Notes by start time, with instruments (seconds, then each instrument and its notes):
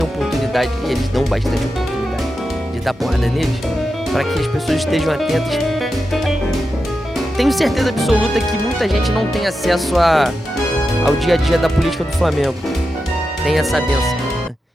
0.01 upright bass D2, tenor saxophone F#3, kick, ride
0.20 saxophone section F#3 C4 D4 G#4, tenor saxophone G#3
0.32 upright bass A1, tenor saxophone A3, kick, snare, hi-hat pedal, ride
0.50 tenor saxophone B3, muted upright bass stroke
0.63 upright bass C#2, tenor saxophone A#3, kick, ride
0.74 snare
0.81 upright piano E3 B3 C#4 D#4 G#4, muted upright bass stroke, snare
0.95 upright bass F#1, kick, snare, hi-hat pedal, ride
1.13 saxophone section E3 B3 C#4 G#4
1.26 upright bass G#1, kick, ride
1.44 upright piano E3 B3 C#4 D#4 G#4, saxophone section E3 B3 C#4 A#4, snare
1.57 upright bass A#1, kick, snare, hi-hat pedal, ride
1.75 tenor saxophone F#4, kick, ride
1.87 upright bass C2, saxophone section E3 A#3 C4 F#4, tenor saxophone G4, ride
2.06 tenor saxophone F#4
2.18 upright bass D2, tenor saxophone E4, kick, snare, hi-hat pedal, ride
2.37 upright piano G3 A#3 C4 E4 F#4, tenor saxophone E4, ride
2.50 upright bass E2, kick, ride
2.80 upright bass G2, hi-hat pedal
3.00 upright piano F#3 A#3 B3 C#4 F#4, snare
3.11 upright bass B2, saxophone section D#3 F#4, kick, crash
3.43 upright bass A#2, snare, hi-hat pedal, ride
3.53 upright bass F#2
3.62 upright bass D#2, upright piano F#3 A#3 B3 C#4 D#4, tenor saxophone E4, ride
3.75 upright bass G#2, tenor saxophone D#4, kick
3.93 tenor saxophone E4
4.06 upright bass F#2, tenor saxophone F#4, kick, snare, hi-hat pedal, ride
4.23 saxophone section D#3 C4 C#4 G#4, tenor saxophone A#4
4.36 upright bass A#2, tenor saxophone G#4, kick, ride
4.56 tenor saxophone F4
4.67 upright bass F2, tenor saxophone D#4, kick, snare, hi-hat pedal, ride
4.86 saxophone section E3 C#4 D#4 G4, upright piano E3 G3 A#3 C#4 D#4, tenor saxophone D4
4.98 upright bass D#2, tenor saxophone C#4, kick, ride
5.19 tenor saxophone D#4
5.29 upright bass A#1, tenor saxophone E4, kick, snare, hi-hat pedal, ride
5.48 saxophone section F#3 B3 D#4 G#4, tenor saxophone D4
5.60 upright bass G#1, tenor saxophone D#4, kick, ride
5.78 tenor saxophone B3, muted upright bass stroke
5.91 upright bass F#1, kick, snare, hi-hat pedal, ride
6.09 saxophone section F3 C4 D#4 A4, tenor saxophone D#4, ride
6.22 upright bass F1, tenor saxophone D4, kick, ride
6.41 upright piano F3 G3 A3 C4 D#4, saxophone section F3 C4 D#4 G4
6.53 upright bass C2, kick, snare, hi-hat pedal, ride
6.71 upright piano E3 G#3 A#3 C#4 E4
6.85 upright bass A#1, tenor saxophone G#4, kick, ride
7.04 tenor saxophone E4
7.14 upright bass C#2, saxophone section G#3 C#4 E4 A#4, tenor saxophone F#4, kick, snare, hi-hat pedal, ride
7.34 tenor saxophone G4, ride
7.45 upright bass D#2, high tom
7.65 upright piano D#3 G3 A#3 C#4 D#4, snare
7.77 upright bass G2, saxophone section G3 C#4 D#4 A#4, snare, hi-hat pedal
7.94 upright piano F#3 G#3 A#3 B3 D#4, trombone section A#3 C#4 G4, trumpet section D#4 A#4 C#5 G5, mid tom
8.06 upright bass G#2, trombone section B2 D#3 G#3, trumpet section F#4 B4 D#5 G#5, kick, crash
8.29 snare
8.38 upright bass D#2, trombone section B2 D#3 G#3, trumpet section F#4 B4 D#5 G#5, kick, hi-hat pedal, ride
8.59 muted upright bass stroke, ride
8.69 upright bass F#2, trombone section B3 D#4 F#4, trumpet section D#4 G#4 B4 F#5, kick, ride
8.89 trombone section F#3 B3 D#4, upright piano F#3 G#3 A#3 B3 D#4, trumpet section B3 F#4 G#4 D#5, kick, crash
9.00 upright bass B1, hi-hat pedal
9.20 trombone section F#3 B3 D#4, upright piano F#3 A3 C#4 D#4 F#4, trumpet section B3 F#4 G#4 D#5
9.32 upright bass D#2, trombone section F#3 A3 C#4, trumpet section A3 D#4 F#4 C#5, kick, ride
9.51 trombone section F#3 A3 D#4, trumpet section C#4 F#4 A4 D#5
9.63 upright bass C#2, saxophone section F#3 C#4 D#4 A4, upright piano F#3 A3 C#4 D#4 F4, kick, hi-hat pedal, ride
9.83 snare, ride
9.95 upright bass D2, kick, ride
10.13 saxophone section F#3 C4 D4 G#4, upright piano F#3 A3 C4 D4 G#4
10.26 upright bass A1, kick, hi-hat pedal, ride
10.44 trombone section A3 C4 F#4, trumpet section D4 A4 C5 F#5, muted upright bass stroke, ride
10.55 upright bass C#2, trombone section B2 E3 G#3, saxophone section E3 B3 C#4 G#4, trumpet section E4 B4 C#5 G#5, kick, snare, ride
10.66 upright bass B1
10.76 upright bass G#1, kick
10.87 upright bass G#1, trombone section B2 E3 G#3, upright piano E3 B3 C#4 G#4 D#5, trumpet section E4 B4 C#5 G#5, hi-hat pedal, ride
11.07 ride
11.19 upright bass A#1, trumpet section D#4 G#4 B4 F#5, trombone section F#4, kick
11.38 saxophone section E3 B3 C#4 B4, trombone section G#3 B3 E4, trumpet section C#4 G#4 B4 E5, kick, crash
11.49 upright bass B1, hi-hat pedal
11.60 upright bass G#1
11.70 upright bass E1, trombone section G#3 B3 E4, trumpet section C#4 G#4 B4 E5, kick, ride
11.82 upright bass C2, trumpet section A#3 E4 G4 D5, trombone section D4, kick, ride
12.02 trombone section G3 A#3 E4, trumpet section C4 G4 A#4 E5
12.12 upright bass E2, kick, hi-hat pedal, ride
12.32 saxophone section E3 A#3 C4 F#4, ride
12.44 upright bass F#2, kick, ride
12.55 snare
12.62 saxophone section E3 A#3 C4 E4, upright piano G3 C4 E4 F#4 A#4, muted upright bass stroke, snare
12.75 upright bass D2, kick, hi-hat pedal, ride
12.93 trombone section G3 A#3 F#4, trumpet section E4 A#4 C5 F#5
13.05 upright bass D#2, trombone section A#2 D#3 F#3, trumpet section F#4 B4 D#5 A#5, kick, ride
13.37 upright bass E2, trombone section A#2 D#3 F#3, saxophone section D#3 F#3 F#4 B4, trumpet section F#4 B4 D#5 A#5, kick, hi-hat pedal, ride
13.57 upright piano B3 C#4 D#4 F#4 A#4, ride
13.67 upright bass D#2, trombone section D#3 F#3 B3, trumpet section F#4 A#4 D#5 B5, kick, ride
13.87 trombone section D#3 F#3 B3, trumpet section F#4 D#5 A#5 B5, kick, crash
13.99 upright bass B1, hi-hat pedal
14.18 trombone section C3 F3 G#3, trumpet section G#4 C#5 F5 C6, snare, ride
14.30 upright bass A#1, kick, ride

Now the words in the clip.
oportunidade, e eles dão bastante oportunidade de dar porrada neles, para que as pessoas estejam atentas. Tenho certeza absoluta que muita gente não tem acesso a, ao dia a dia da política do Flamengo. Tem essa benção. Né?